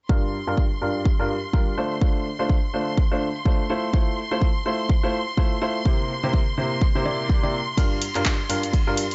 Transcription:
0.09 0.36 G2 medium
0.09 0.36 G3 medium
0.09 0.36 D4 medium
0.09 0.36 F4 medium
0.09 0.36 A#4 medium
0.09 9.14 C6 medium
0.09 kick loud
0.47 0.62 G2 medium
0.47 0.62 G3 medium
0.47 0.62 D4 medium
0.47 0.62 F4 medium
0.47 0.62 A#4 medium
0.57 kick medium
0.82 1.08 G2 medium
0.82 1.08 G3 medium
0.82 1.08 D4 medium
0.82 1.08 F4 medium
0.82 1.08 A#4 medium
1.05 kick loud
1.19 1.34 G2 medium
1.19 1.34 G3 medium
1.19 1.34 D4 medium
1.19 1.34 F4 medium
1.19 1.34 A#4 medium
1.53 1.71 G3 medium
1.53 1.71 D4 medium
1.53 1.71 F4 medium
1.53 1.71 A#4 medium
1.53 kick medium
1.77 1.95 D3 medium
1.77 1.95 A3 medium
1.77 1.95 D4 medium
1.77 1.95 F4 medium
1.77 1.95 C5 medium
2.01 2.28 D3 medium
2.01 2.28 A3 medium
2.01 2.28 D4 medium
2.01 2.28 F4 medium
2.01 2.28 C5 medium
2.01 kick loud
2.39 2.54 D3 medium
2.39 2.54 A3 medium
2.39 2.54 D4 medium
2.39 2.54 F4 medium
2.39 2.54 C5 medium
2.49 kick loud
2.74 3.00 D3 medium
2.74 3.00 A3 medium
2.74 3.00 D4 medium
2.74 3.00 F4 medium
2.74 3.00 C5 medium
2.98 kick loud
3.11 3.26 D3 medium
3.11 3.26 A3 medium
3.11 3.26 D4 medium
3.11 3.27 F4 medium
3.11 3.26 C5 medium
3.46 3.63 A3 medium
3.46 3.63 D4 medium
3.46 3.63 F4 medium
3.46 3.63 C5 medium
3.46 kick loud
3.70 3.87 A3 medium
3.70 3.87 E4 medium
3.70 3.87 F4 medium
3.70 3.87 C5 medium
3.94 4.20 A3 medium
3.94 4.20 E4 medium
3.94 4.20 F4 medium
3.94 4.20 C5 medium
3.94 kick loud
4.31 4.46 A3 medium
4.31 4.46 E4 medium
4.31 4.46 F4 medium
4.31 4.46 C5 loud
4.42 kick loud
4.66 4.92 A3 medium
4.66 4.92 E4 medium
4.66 4.92 F4 medium
4.66 4.92 C5 medium
4.89 kick loud
5.03 5.18 A3 medium
5.03 5.18 E4 medium
5.03 5.18 F4 medium
5.03 5.18 C5 medium
5.37 5.55 A3 medium
5.37 5.55 E4 medium
5.37 5.55 F4 medium
5.37 5.55 C5 medium
5.37 kick loud
5.62 5.79 A3 medium
5.62 5.79 E4 medium
5.62 5.79 F4 medium
5.62 5.79 C5 medium
5.85 6.12 C3 medium
5.85 6.12 A#3 medium
5.85 6.12 E4 medium
5.85 6.12 G4 medium
5.85 6.12 C5 medium
5.85 kick loud
6.23 6.38 C3 medium
6.23 6.38 A#3 medium
6.23 6.38 E4 medium
6.23 6.38 G4 medium
6.23 6.38 C5 medium
6.33 kick loud
6.58 6.84 C3 medium
6.58 6.84 A#3 medium
6.58 6.84 E4 medium
6.58 6.84 G4 medium
6.58 6.84 C5 medium
6.81 kick loud
6.95 7.04 C3 medium
6.95 7.04 A#3 medium
6.95 7.03 E4 medium
6.95 7.04 G4 medium
6.95 7.04 C5 medium
7.05 7.40 C3 medium
7.05 7.40 A#3 medium
7.05 7.40 E4 medium
7.05 7.40 G4 medium
7.05 7.40 D5 medium
7.29 kick medium
7.43 7.58 C3 medium
7.43 7.58 A#3 medium
7.43 7.58 E4 medium
7.43 7.58 G4 medium
7.43 7.58 D5 medium
7.78 8.04 G2 medium
7.78 8.04 G3 medium
7.78 8.04 D4 medium
7.78 8.04 F4 medium
7.78 8.04 A#4 medium
7.78 kick loud
7.78 closed hi-hat soft
7.78 ride medium
8.02 open hi-hat medium
8.02 ride medium
8.15 8.30 G2 medium
8.15 8.30 G3 medium
8.15 8.30 D4 medium
8.15 8.30 F4 medium
8.15 8.30 A#4 medium
8.15 clap soft
8.15 closed hi-hat medium
8.25 kick loud
8.25 snare loud
8.25 clap loud
8.25 closed hi-hat soft
8.25 ride medium
8.49 8.76 G2 medium
8.49 8.76 G3 medium
8.49 8.76 D4 medium
8.49 8.76 F4 medium
8.49 8.76 A#4 medium
8.49 open hi-hat loud
8.49 ride medium
8.63 closed hi-hat medium
8.73 kick loud
8.73 closed hi-hat soft
8.73 ride medium
8.87 9.02 G2 medium
8.87 9.02 G3 medium
8.87 9.02 D4 medium
8.87 9.02 F4 medium
8.87 9.02 A#4 medium
8.97 open hi-hat loud
8.97 ride medium

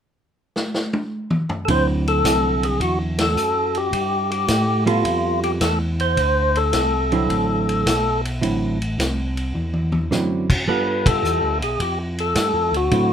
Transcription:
0.56 snare medium
0.74 snare medium
0.93 high tom medium
1.30 mid tom medium
1.49 floor tom medium
1.65 2.23 D2 medium
1.65 3.27 D3 medium
1.65 3.27 F#3 medium
1.65 1.69 A4 medium
1.65 kick soft
1.65 ride medium
1.70 3.27 C4 medium
1.70 3.27 E4 medium
1.70 1.87 C5 loud
2.08 2.66 A4 loud
2.08 ride soft
2.24 2.79 C2 medium
2.24 kick soft
2.24 snare medium
2.24 hi-hat pedal medium
2.24 ride medium
2.63 2.80 G#4 medium
2.63 ride soft
2.80 3.35 E2 medium
2.80 2.99 F#4 medium
2.80 kick soft
2.80 ride medium
3.18 3.78 A4 medium
3.18 snare medium
3.18 ride medium
3.35 3.91 F#2 medium
3.35 hi-hat pedal medium
3.75 4.31 G4 medium
3.75 ride soft
3.92 4.47 G2 medium
3.92 kick soft
3.92 ride medium
4.31 4.84 G4 medium
4.31 ride soft
4.48 5.04 A2 medium
4.48 kick soft
4.48 snare medium
4.48 hi-hat pedal medium
4.48 ride medium
4.86 5.58 G3 medium
4.86 5.58 B3 medium
4.86 5.58 F4 medium
4.86 5.40 F4 medium
4.86 5.58 A4 medium
4.86 ride soft
5.04 5.60 F2 medium
5.04 kick soft
5.04 ride medium
5.43 5.52 G4 medium
5.43 ride soft
5.60 6.16 E2 medium
5.60 5.79 A4 medium
5.60 kick soft
5.60 snare medium
5.60 hi-hat pedal medium
5.60 ride medium
6.00 6.59 C5 loud
6.00 ride soft
6.16 6.72 D2 medium
6.16 kick soft
6.16 ride medium
6.55 8.21 A4 medium
6.55 ride soft
6.73 7.28 C2 medium
6.73 kick soft
6.73 snare medium
6.73 hi-hat pedal medium
6.73 ride medium
7.12 7.83 D3 medium
7.12 7.83 F#3 medium
7.12 7.83 C4 medium
7.12 7.83 E4 medium
7.12 ride soft
7.30 7.85 A1 medium
7.30 kick soft
7.30 ride soft
7.69 ride soft
7.86 8.41 B1 medium
7.86 kick soft
7.86 snare medium
7.86 hi-hat pedal medium
7.86 ride medium
8.25 ride soft
8.41 8.97 A1 medium
8.41 8.77 D3 soft
8.41 8.77 F#3 medium
8.41 8.77 C4 medium
8.41 8.77 E4 medium
8.41 kick soft
8.41 ride medium
8.82 ride soft
8.98 9.53 C2 medium
8.98 kick soft
8.98 snare medium
8.98 hi-hat pedal medium
8.98 ride medium
9.37 ride soft
9.54 10.09 E2 medium
9.54 mid tom soft
9.73 mid tom medium
9.92 mid tom medium
10.11 10.66 F#2 medium
10.11 10.46 D3 medium
10.11 10.46 F#3 medium
10.11 10.46 C4 medium
10.11 10.47 E4 medium
10.11 snare medium
10.11 hi-hat pedal medium
10.50 kick medium
10.50 crash medium
10.67 11.22 G2 medium
10.67 11.54 G3 medium
10.67 11.55 B3 medium
10.67 11.55 F4 medium
10.67 11.55 A4 medium
10.67 11.08 B4 medium
10.67 kick soft
11.06 11.59 A4 medium
11.06 kick medium
11.06 ride medium
11.23 11.42 E2 medium
11.23 hi-hat pedal medium
11.41 11.61 D2 medium
11.60 11.78 B1 medium
11.60 11.81 G#4 medium
11.60 ride soft
11.80 12.34 F2 medium
11.80 11.99 G4 medium
11.80 kick soft
11.80 ride medium
12.18 12.77 A4 medium
12.18 ride soft
12.35 12.54 G2 medium
12.35 kick soft
12.35 snare medium
12.35 hi-hat pedal medium
12.35 ride medium
12.53 12.72 F2 medium
12.72 12.90 D2 medium
12.72 ride soft
12.77 13.13 F#4 loud
12.91 13.13 A2 medium
12.91 13.13 D3 soft
12.91 13.13 F#3 soft
12.91 13.13 C4 soft
12.91 13.13 E4 medium
12.91 kick soft
12.91 ride medium

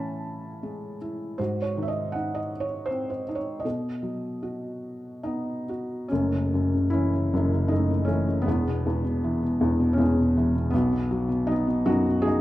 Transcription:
0.00 1.36 A2 soft
0.00 0.97 E3 soft
0.00 1.36 C#4 soft
0.00 1.41 C#5 soft
0.00 1.41 G#5 medium
0.00 1.41 A5 medium
0.00 1.41 B5 medium
0.63 1.37 G#3 soft
1.01 1.38 E4 soft
1.38 3.61 G#2 medium
1.38 2.50 F#4 soft
1.38 1.62 C5 medium
1.62 1.81 C#5 medium
1.77 3.23 D#3 soft
1.83 1.89 E5 medium
1.88 2.15 D#5 medium
2.12 3.27 D#4 soft
2.12 2.39 F#5 medium
2.35 2.63 D#5 medium
2.60 2.88 C#5 medium
2.86 3.08 C5 medium
2.91 3.63 C4 soft
3.10 3.35 C5 medium
3.29 3.65 D#4 soft
3.35 3.63 C#5 medium
3.60 5.19 D#5 medium
3.65 6.06 B2 medium
3.65 5.22 A4 soft
4.03 5.64 F#3 soft
4.43 5.68 F#4 soft
5.23 6.06 B3 soft
5.23 6.12 D#4 medium
5.69 6.10 F#4 soft
6.08 7.33 F#1 medium
6.08 6.52 F#2 medium
6.08 6.89 A3 soft
6.08 6.87 C#4 medium
6.32 6.72 C#3 soft
6.54 7.32 F#2 soft
6.74 7.12 C#3 soft
6.90 7.66 C#4 medium
6.90 7.71 E4 medium
6.94 8.07 E3 soft
7.13 7.51 C#3 soft
7.34 8.44 F#1 medium
7.34 7.71 F#2 medium
7.53 7.89 C#3 soft
7.68 8.06 A3 medium
7.68 8.04 D#4 medium
7.73 8.45 F#2 soft
7.90 8.27 C#3 soft
8.05 8.45 E3 medium
8.05 8.43 A3 medium
8.05 8.46 C#4 medium
8.28 8.46 C#3 soft
8.42 9.93 G#3 medium
8.42 10.00 B3 medium
8.47 9.60 E1 medium
8.47 8.85 E2 medium
8.68 9.03 B2 medium
8.86 9.59 E2 medium
9.05 9.41 B2 medium
9.24 10.36 E3 medium
9.43 9.78 B2 soft
9.61 10.70 E1 medium
9.61 9.98 E2 medium
9.80 10.17 B2 medium
9.93 10.73 C#4 medium
9.98 10.72 E2 soft
9.98 10.69 G#3 medium
10.19 10.53 B2 medium
10.37 10.73 E3 medium
10.55 10.72 B2 soft
10.71 12.41 B1 medium
10.71 10.91 B2 medium
10.71 11.50 B3 medium
10.76 11.09 F#3 medium
10.92 11.27 B2 medium
11.11 11.47 F#3 medium
11.29 11.66 B2 medium
11.47 11.84 F#3 medium
11.47 11.84 D#4 medium
11.52 11.86 B3 medium
11.67 12.05 B2 medium
11.85 12.41 F#2 medium
11.85 12.24 F#3 medium
11.85 12.26 F#4 medium
11.90 12.24 D#4 medium
12.07 12.41 B2 medium
12.22 12.41 F#3 soft
12.22 12.41 G#4 medium
12.27 12.41 D#4 medium

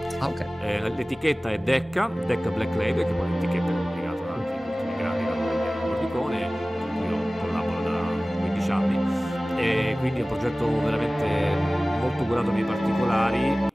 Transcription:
0.00 1.80 F1 medium
0.00 1.46 F2 medium
0.00 1.84 F4 medium
0.00 1.47 A4 medium
0.00 1.84 A4 medium
0.00 0.93 F5 medium
1.51 2.02 E3 medium
2.05 4.22 F2 medium
2.05 4.26 F3 medium
2.05 4.22 C4 medium
2.05 2.55 C4 medium
2.05 3.09 A4 medium
2.05 4.23 C5 medium
2.59 3.13 A3 medium
3.13 4.26 D4 medium
3.13 4.26 A#4 medium
4.26 5.28 G2 medium
4.26 6.26 A#3 loud
4.26 6.22 C4 medium
4.26 4.79 C4 medium
4.26 6.26 C5 medium
4.26 6.22 E5 medium
4.79 5.28 D4 medium
5.28 6.26 E2 medium
5.28 6.26 E4 medium
6.25 9.18 F2 medium
6.25 8.20 A3 loud
6.25 9.17 C4 medium
6.25 6.76 F4 medium
6.25 9.17 A4 medium
6.25 9.18 F5 medium
6.76 7.25 D4 medium
7.26 7.75 C4 medium
7.76 8.24 D4 medium
8.24 9.21 G3 loud
8.24 10.18 C4 medium
9.20 10.18 E2 medium
9.20 9.69 F3 loud
9.20 10.16 C4 medium
9.20 10.16 A4 medium
9.20 10.16 F5 medium
9.70 10.18 C3 medium
10.17 11.17 D2 medium
10.17 12.27 D3 loud
10.17 12.27 D4 medium
10.17 11.16 D4 medium
10.17 12.23 A4 medium
10.17 11.16 F5 medium
11.17 12.25 F2 medium
11.17 12.27 F4 medium
11.17 12.25 G5 medium
12.26 13.29 E2 medium
12.26 13.70 G3 loud
12.26 13.70 C#4 medium
12.26 13.28 E4 medium
12.26 13.70 A4 medium
12.26 13.70 A5 medium
13.29 13.70 C#2 medium
13.29 13.70 E4 medium

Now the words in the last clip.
Ah, okay. eh, l'etichetta è Decca, Decca Black Label, che è poi l'etichetta che ha pubblicato anche gli ultimi grandi lavori di Ennio Morricone, con cui io collaboro da 15 anni. E quindi è un progetto veramente molto curato nei particolari.